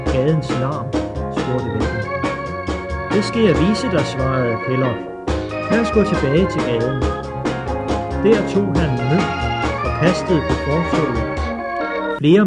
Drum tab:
CC |----------------|----------------|----------------|x---------------|
HH |x-x-x-x-x-x-x-x-|x-x-x-x-x-x-x-x-|x-x-x-x---------|--x-x-x-x-x-x-x-|
SD |o---o---o---o---|o---o---o---o---|o---o-----------|o--oo---o---o---|
BD |o-------o-o-----|o-------o-o-----|o-----o---------|o-----o-o-o-----|

CC |----------------|----------------|--------x-------|
HH |x-x-x-x-x-x-x-x-|x-x-x-x-x-x-x-x-|x-x-x-x---------|
SD |o---o---o---o---|o--oo---o---o---|o--oo-----------|
BD |o-----o-o-o-----|o-----o-o-o-----|o-----o-o-------|